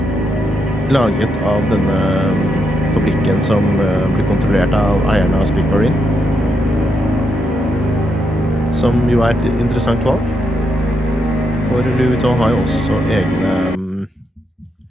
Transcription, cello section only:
0.00 8.37 G#2 medium
0.00 8.38 C#3 medium
0.00 8.38 F#3 medium
0.00 8.37 B3 medium
8.39 13.75 G#2 medium
8.90 13.75 D#3 medium
9.43 13.75 G#3 medium
11.61 13.75 C#4 medium

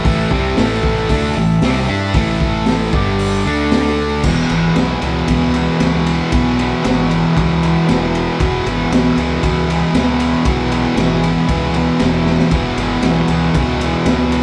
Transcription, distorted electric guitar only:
0.05 0.30 A2 medium
0.05 0.31 E3 loud
0.05 0.31 A3 medium
0.30 0.56 C3 medium
0.30 0.57 G3 medium
0.30 0.57 C4 loud
0.57 1.09 A2 medium
0.57 1.09 E3 medium
0.57 1.09 A3 loud
1.10 1.35 D3 medium
1.10 1.36 A3 medium
1.10 1.36 D4 loud
1.37 1.58 A2 medium
1.37 1.57 E3 medium
1.63 1.88 C3 loud
1.63 1.87 G3 loud
1.63 1.88 C4 loud
1.88 2.13 G3 medium
1.88 2.14 D4 medium
1.88 2.14 G4 loud
2.15 2.92 A2 medium
2.15 2.93 E3 medium
2.15 2.93 A3 loud
2.93 3.44 G2 medium
2.93 3.44 D3 medium
2.93 3.45 G3 loud
3.45 4.23 D3 medium
3.45 4.23 A3 medium
3.45 4.24 D4 loud
4.23 4.76 E2 medium
4.23 4.53 B2 medium
4.23 4.50 E3 medium
4.50 4.80 E3 medium
4.54 4.77 B2 medium
4.76 5.28 E2 medium
4.76 5.05 B2 medium
4.76 5.02 E3 medium
5.03 5.29 B2 medium
5.03 5.32 E3 medium
5.28 5.79 E2 medium
5.28 5.56 B2 medium
5.32 5.53 E3 medium
5.53 5.80 B2 medium
5.53 5.82 E3 medium
5.79 6.31 E2 medium
5.79 6.32 B2 medium
5.79 6.35 E3 medium
6.31 6.83 E2 medium
6.31 6.60 B2 medium
6.35 6.57 E3 medium
6.57 6.84 B2 medium
6.57 6.86 E3 medium
6.83 7.34 E2 medium
6.83 7.12 B2 medium
6.83 7.09 E3 medium
7.10 7.35 B2 medium
7.10 7.38 E3 medium
7.35 7.87 E2 medium
7.35 7.65 B2 medium
7.35 7.62 E3 medium
7.62 7.88 B2 medium
7.62 7.91 E3 medium
7.87 8.39 E2 medium
7.87 8.40 B2 medium
7.87 8.43 E3 medium
8.39 8.91 E2 medium
8.39 8.68 B2 loud
8.43 8.65 E3 loud
8.65 8.92 B2 medium
8.65 8.94 E3 medium
8.91 9.42 E2 medium
8.91 9.19 B2 medium
8.91 9.16 E3 medium
9.16 9.43 B2 medium
9.16 9.45 E3 medium
9.42 9.92 E2 medium
9.42 9.70 B2 loud
9.42 9.67 E3 loud
9.67 9.94 B2 medium
9.67 9.97 E3 medium
9.93 10.44 E2 medium
9.93 10.45 B2 medium
9.97 10.48 E3 medium
10.44 10.96 E2 loud
10.44 10.72 B2 medium
10.44 10.69 E3 medium
10.70 10.97 B2 medium
10.70 10.99 E3 medium
10.96 11.47 E2 medium
10.96 11.24 B2 medium
10.96 11.21 E3 medium
11.22 11.48 B2 medium
11.22 11.51 E3 medium
11.47 11.99 E2 medium
11.47 11.76 B2 loud
11.51 11.73 E3 medium
11.73 12.00 B2 medium
11.73 12.03 E3 medium
11.99 12.50 E2 medium
11.99 12.51 B2 medium
11.99 12.54 E3 medium
12.51 13.01 E2 medium
12.51 12.80 B2 medium
12.51 12.77 E3 loud
12.77 13.02 B2 medium
12.77 13.05 E3 medium
13.01 13.54 E2 medium
13.01 13.31 B2 medium
13.06 13.28 E3 medium
13.28 13.56 B2 medium
13.28 13.58 E3 medium
13.55 14.06 E2 medium
13.55 13.83 B2 medium
13.59 13.81 E3 loud
13.81 14.07 B2 medium
13.81 14.09 E3 medium
14.06 14.43 E2 medium
14.06 14.43 B2 medium
14.06 14.43 E3 medium

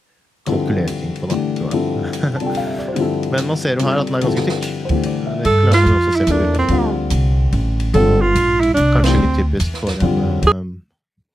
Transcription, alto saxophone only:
5.46 5.71 A4 medium
5.74 6.17 F4 medium
6.16 6.32 E4 medium
6.31 6.57 D4 medium
6.58 6.96 C4 medium
7.94 8.22 A4 medium
8.21 8.62 F4 medium
8.60 8.74 E4 medium
8.74 9.05 D4 medium
9.04 9.45 C4 medium
10.47 10.52 G#4 medium

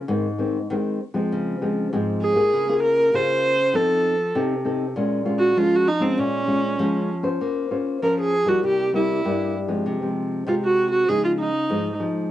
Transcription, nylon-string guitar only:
0.08 0.66 G#2 medium
0.08 0.26 D#3 medium
0.08 0.26 G#3 medium
0.08 0.26 C4 medium
0.38 0.56 D#3 medium
0.38 0.56 G#3 medium
0.38 0.57 C4 medium
0.70 0.98 D#3 medium
0.70 0.98 G#3 medium
0.70 0.99 C4 medium
1.14 1.55 F3 medium
1.14 1.55 G#3 medium
1.14 1.56 C4 medium
1.32 1.89 C#3 medium
1.61 1.87 F3 medium
1.61 1.87 G#3 medium
1.61 1.87 C4 medium
1.93 2.50 G#2 medium
1.93 2.33 F3 medium
1.93 2.33 G#3 medium
1.93 2.33 C4 medium
2.35 2.68 A#3 medium
2.35 2.68 F4 medium
2.35 2.68 G#4 medium
2.53 3.11 C#3 medium
2.69 3.09 A#3 medium
2.69 3.09 F4 medium
2.69 3.10 G#4 medium
3.14 3.72 C#3 medium
3.14 3.53 A#3 medium
3.14 3.53 F4 medium
3.14 3.53 G#4 medium
3.73 4.32 F3 medium
3.73 4.14 C4 medium
3.73 4.14 D#4 medium
3.73 4.14 A4 medium
4.35 4.94 C3 medium
4.35 4.53 C4 medium
4.35 4.54 D#4 medium
4.35 4.54 A4 medium
4.65 4.85 C4 medium
4.65 4.85 D#4 medium
4.65 4.86 A4 medium
4.96 5.54 A#2 medium
4.96 5.22 G#3 medium
4.96 5.23 C#4 medium
4.96 5.23 F4 medium
5.25 5.52 G#3 medium
5.25 5.52 C#4 medium
5.25 5.52 F4 medium
5.57 6.15 F3 medium
5.57 5.86 G#3 medium
5.57 5.86 C#4 medium
5.57 5.86 F4 medium
6.00 6.43 G#3 medium
6.00 6.43 C#4 medium
6.00 6.43 F4 medium
6.18 6.76 A#2 medium
6.47 6.74 G#3 medium
6.47 6.74 C#4 medium
6.47 6.74 F4 medium
6.79 7.38 F3 medium
6.79 7.08 G#3 medium
6.79 7.08 C#4 medium
6.79 7.09 F4 medium
7.23 7.65 C#4 medium
7.23 7.66 F4 medium
7.23 7.66 C5 medium
7.41 7.99 A#3 medium
7.71 7.97 C#4 medium
7.71 7.97 F4 medium
7.71 7.97 C5 medium
8.02 8.61 F3 medium
8.02 8.31 C#4 medium
8.02 8.32 F4 medium
8.02 8.32 C5 medium
8.45 8.88 G3 medium
8.45 8.88 A#3 medium
8.45 8.88 E4 medium
8.63 9.22 C3 medium
8.93 9.20 G3 medium
8.93 9.20 A#3 medium
8.93 9.20 E4 medium
9.25 9.83 G2 medium
9.25 9.54 G3 medium
9.25 9.54 A#3 medium
9.25 9.54 E4 medium
9.68 10.01 F3 medium
9.68 10.01 G#3 medium
9.68 10.02 C4 medium
9.86 10.44 C3 medium
10.02 10.43 F3 medium
10.02 10.43 G#3 medium
10.02 10.43 C4 medium
10.47 11.05 C3 medium
10.47 11.04 G#3 medium
10.47 11.04 C4 medium
11.09 11.67 C#3 medium
11.09 11.48 F3 medium
11.09 11.48 G#3 medium
11.09 11.49 D#4 medium
11.70 12.28 G#2 medium
11.70 11.88 F3 medium
11.70 11.88 G#3 medium
11.70 11.88 D#4 medium
12.00 12.28 F3 medium
12.00 12.29 G#3 medium
12.00 12.29 D#4 medium

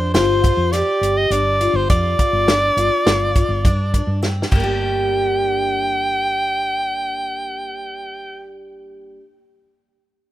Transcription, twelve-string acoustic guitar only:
0.00 0.11 D4 medium
0.15 0.41 F4 medium
0.44 0.70 F4 medium
0.73 1.25 G4 medium
1.31 1.57 D4 medium
1.61 1.87 F4 medium
1.90 2.16 F4 medium
2.19 2.45 F4 medium
2.48 2.74 D4 medium
2.77 3.30 F4 medium
3.36 3.62 F4 medium
3.65 3.91 D4 medium
3.94 4.20 D4 medium
4.23 4.49 C4 medium
4.52 9.18 G3 medium
4.52 9.20 A#3 medium
4.60 9.23 D4 medium
4.60 9.24 G4 medium

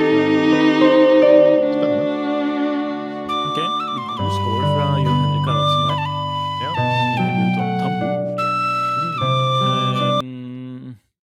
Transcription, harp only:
0.00 2.19 A4 medium
0.00 0.52 B4 medium
0.52 0.87 B4 medium
0.81 2.79 C5 medium
1.22 3.26 D5 medium
4.19 6.80 G2 medium
4.62 6.80 D3 soft
5.06 8.16 B3 soft
5.50 8.00 D4 soft
6.77 9.25 B2 medium
7.19 9.25 F#3 soft
7.60 10.21 A3 soft
8.01 10.00 D4 soft
9.21 10.21 C3 medium
9.61 10.21 G3 soft
10.00 10.21 D4 soft

